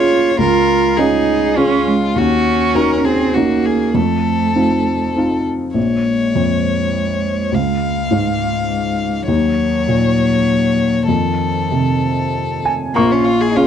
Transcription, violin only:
0.00 0.39 C#5 medium
0.40 0.98 A#4 medium
0.96 1.59 G#4 medium
1.57 2.19 F4 medium
2.18 2.77 F#4 medium
2.75 3.06 A#4 medium
3.05 3.35 G#4 soft
3.34 3.67 F#4 soft
3.65 3.97 G#4 soft
3.95 5.46 A4 soft
5.77 7.56 C#5 soft
7.54 9.27 F5 soft
9.28 11.04 C#5 soft
11.07 12.71 A4 soft
12.95 13.13 A#3 medium
13.11 13.26 C#4 medium
13.25 13.42 F4 medium
13.41 13.58 G#4 medium
13.56 13.66 F4 medium

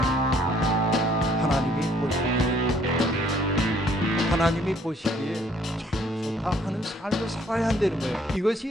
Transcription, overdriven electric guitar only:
0.00 0.32 C3 loud
0.33 0.47 F2 loud
0.48 2.09 A2 loud
2.10 2.24 F2 loud
2.25 2.68 B2 loud
2.70 2.83 F#2 medium
2.84 3.12 E2 loud
3.13 3.56 G2 loud
3.57 3.71 A2 loud
3.71 4.00 G2 loud
4.01 4.30 A2 medium
4.32 4.46 E3 loud

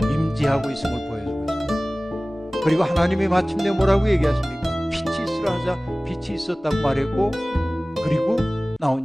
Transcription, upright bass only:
0.00 0.59 A1 medium
0.84 1.69 D2 medium
1.69 2.57 A1 medium
2.95 3.54 E2 medium
3.79 4.37 B1 medium
4.62 5.45 E2 loud
5.45 6.33 B1 medium
6.71 7.30 A1 medium
7.55 8.13 E2 medium
8.38 8.76 A1 medium

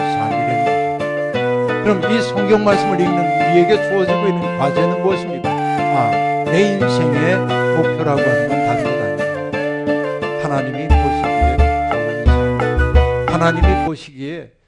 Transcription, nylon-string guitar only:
0.00 1.30 D3 medium
0.30 0.64 F4 soft
0.66 0.99 A4 soft
1.00 1.33 F4 soft
1.34 2.67 B2 medium
1.68 2.01 D#4 soft
2.03 2.36 F#4 soft
2.37 2.70 D#4 soft
2.71 4.03 D3 medium
3.05 3.38 D4 soft
3.40 3.73 F4 soft
3.73 4.06 D4 soft
4.07 5.40 F3 medium
4.41 4.75 F4 soft
4.76 5.09 A4 soft
5.10 5.43 F4 soft
5.44 6.77 D3 medium
5.78 6.11 F4 soft
6.13 6.46 A4 soft
6.46 6.80 F4 soft
6.80 8.13 B2 medium
7.14 7.48 D#4 soft
7.49 7.82 F#4 soft
7.83 8.16 D#4 soft
8.16 9.49 D3 medium
8.51 8.84 D4 soft
8.85 9.18 F4 medium
9.19 9.53 D4 soft
9.53 10.86 D3 medium
9.87 10.20 D4 soft
10.22 10.55 F4 soft
10.56 10.89 D4 soft
10.90 12.22 D3 medium
11.23 11.57 F4 soft
11.59 11.92 A4 soft
11.92 12.26 F4 soft
12.26 13.58 B2 medium
12.59 12.93 D#4 soft
12.95 13.28 F#4 soft
13.28 13.61 D#4 soft
13.62 13.88 D3 medium

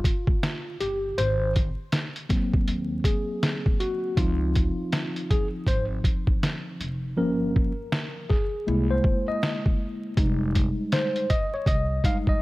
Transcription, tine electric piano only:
0.00 0.76 F4 medium
0.81 1.19 G4 medium
1.18 1.53 C5 loud
2.29 4.13 F#3 medium
2.29 4.13 A#3 medium
2.29 4.14 C4 medium
3.04 3.82 G#4 medium
3.80 4.19 F#4 medium
4.17 7.13 F3 medium
4.17 7.13 C4 soft
4.17 7.14 D#4 medium
4.17 5.33 F4 medium
5.30 5.47 G#4 loud
5.68 5.85 C5 loud
7.17 7.71 F3 medium
7.17 7.71 A#3 medium
7.17 7.71 C#4 medium
7.17 8.33 A#4 medium
8.30 8.87 G#4 medium
8.67 10.13 G#3 medium
8.67 10.13 A#3 soft
8.67 10.14 E4 medium
8.90 9.26 C5 medium
9.28 9.63 D#5 medium
10.17 11.26 G3 medium
10.17 11.26 G#3 medium
10.17 11.26 D#4 medium
10.93 11.31 C5 medium
11.30 11.54 D#5 loud
11.54 11.68 C#5 medium
11.68 12.06 D#5 loud
12.04 12.38 G3 soft
12.04 12.39 G#3 soft
12.04 12.39 D#4 medium
12.04 12.16 F5 loud
12.29 12.41 D#5 loud

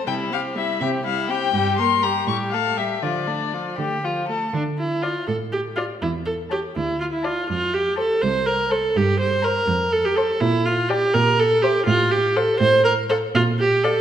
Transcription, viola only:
0.07 0.32 G3 soft
0.31 0.57 C4 medium
0.55 0.82 G3 soft
0.81 1.04 C4 medium
1.05 1.30 G3 medium
1.28 1.53 C4 medium
1.54 1.80 G3 medium
1.79 2.04 A#3 medium
2.03 2.26 G3 medium
2.27 2.55 G3 medium
2.53 2.78 A3 soft
2.77 3.02 G3 soft
3.03 3.29 F3 soft
3.27 3.55 A3 soft
3.53 3.81 F3 soft
3.79 4.02 A3 soft
4.03 4.31 F3 soft
4.29 4.53 A3 soft
4.54 4.62 D4 medium
4.78 5.04 E4 medium
5.02 5.27 F4 medium
5.28 5.36 A4 medium
5.52 5.60 G4 medium
5.76 5.84 F4 medium
6.02 6.10 E4 medium
6.26 6.34 A4 medium
6.51 6.59 G4 medium
6.76 6.99 E4 medium
7.00 7.05 F4 medium
7.13 7.27 E4 medium
7.25 7.49 F4 medium
7.49 7.75 F4 medium
7.74 7.98 G4 medium
7.99 8.23 A4 medium
8.21 8.48 C5 loud
8.47 8.73 A#4 loud
8.71 8.98 A4 medium
8.97 9.19 G4 loud
9.20 9.46 C5 loud
9.44 9.94 A#4 loud
9.93 10.06 A4 loud
10.05 10.17 G4 medium
10.16 10.42 A4 medium
10.40 10.67 E4 loud
10.65 10.91 F4 medium
10.89 11.16 G4 loud
11.14 11.41 A#4 loud
11.40 11.64 A4 loud
11.62 11.86 G4 loud
11.86 12.13 F4 loud
12.11 12.37 G4 loud
12.36 12.59 A4 loud
12.60 12.84 C5 loud
12.84 12.92 A#4 loud
13.10 13.18 A4 loud
13.35 13.43 F4 loud
13.59 13.85 G4 loud
13.84 14.00 A4 loud

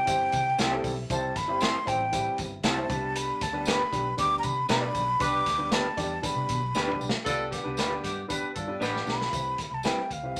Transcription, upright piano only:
0.05 0.40 G3 medium
0.05 0.40 C4 medium
0.05 0.40 E4 medium
0.05 0.40 G4 medium
0.05 0.41 C5 medium
0.71 0.92 G3 medium
0.71 0.92 C4 medium
0.71 0.92 E4 medium
0.71 0.92 G4 medium
0.71 0.92 A4 loud
1.10 1.30 G3 medium
1.10 1.30 C4 medium
1.10 1.30 E4 medium
1.10 1.30 G4 medium
1.10 1.31 C5 medium
1.48 1.68 G3 medium
1.48 1.68 C4 medium
1.48 1.69 E4 medium
1.48 1.69 G4 medium
1.48 1.69 C5 medium
1.85 1.99 G3 medium
1.85 2.00 C4 medium
1.85 2.00 E4 medium
1.85 2.00 G4 medium
1.85 2.00 C5 medium
2.12 2.46 G3 medium
2.12 2.46 C4 medium
2.12 2.46 E4 medium
2.12 2.46 G4 medium
2.12 2.46 B4 medium
2.77 2.87 G3 medium
2.77 2.90 C4 medium
2.77 2.90 E4 medium
2.77 2.88 G4 medium
2.77 2.90 C5 medium
2.89 3.41 G3 medium
2.89 3.40 B3 medium
2.89 3.41 D4 medium
2.89 3.41 G4 medium
2.89 3.41 B4 medium
3.53 3.73 G3 medium
3.53 3.73 B3 medium
3.53 3.73 D4 medium
3.53 3.73 G4 medium
3.53 3.74 B4 medium
3.92 4.05 G3 medium
3.92 4.05 B3 medium
3.92 4.06 D4 medium
3.92 4.06 G4 medium
3.92 4.06 B4 medium
4.17 4.51 G3 medium
4.17 4.51 B3 medium
4.17 4.51 D4 medium
4.17 4.51 G4 medium
4.17 4.51 B4 medium
4.80 5.01 G3 medium
4.80 5.01 B3 medium
4.80 5.01 D4 medium
4.80 5.01 G4 medium
4.80 5.01 D5 medium
5.19 5.40 G3 medium
5.19 5.40 B3 medium
5.19 5.40 D4 medium
5.19 5.40 G4 medium
5.19 5.41 B4 medium
5.58 5.78 G3 medium
5.58 5.79 B3 medium
5.58 5.79 D4 medium
5.58 5.79 G4 medium
5.58 5.79 B4 medium
5.97 6.10 G3 medium
5.97 6.11 B3 medium
5.97 6.11 D4 medium
5.97 6.11 G4 medium
5.97 6.11 D5 medium
6.22 6.56 G3 medium
6.22 6.56 B3 medium
6.22 6.56 D4 medium
6.22 6.57 G4 medium
6.22 6.57 B4 medium
6.87 7.08 G3 medium
6.87 7.08 B3 medium
6.87 7.08 D4 medium
6.87 7.08 G4 medium
6.87 7.08 B4 medium
7.25 7.46 B3 medium
7.25 7.46 D4 medium
7.25 7.46 G4 medium
7.25 7.46 B4 loud
7.64 7.78 B3 medium
7.64 7.78 D4 medium
7.64 7.78 G4 medium
7.64 7.78 B4 loud
7.88 8.10 B3 medium
7.88 8.10 D4 medium
7.88 8.10 G4 medium
7.88 8.10 B4 loud
8.28 8.49 B3 medium
8.28 8.49 D4 medium
8.28 8.49 G4 medium
8.28 8.49 B4 medium
8.67 8.88 B3 medium
8.67 8.88 D4 medium
8.67 8.88 G4 medium
8.67 8.88 B4 medium
9.06 9.20 B3 medium
9.06 9.20 D4 medium
9.06 9.21 G4 medium
9.06 9.21 B4 medium
9.31 9.59 C4 medium
9.31 9.59 E4 medium
9.31 9.59 G4 medium
9.31 9.60 B4 medium
9.84 10.05 C4 medium
9.84 10.05 E4 medium
9.84 10.05 G4 medium
9.84 10.05 B4 medium
10.23 10.36 C4 medium
10.23 10.37 E4 medium
10.23 10.37 G4 medium
10.23 10.37 B4 medium

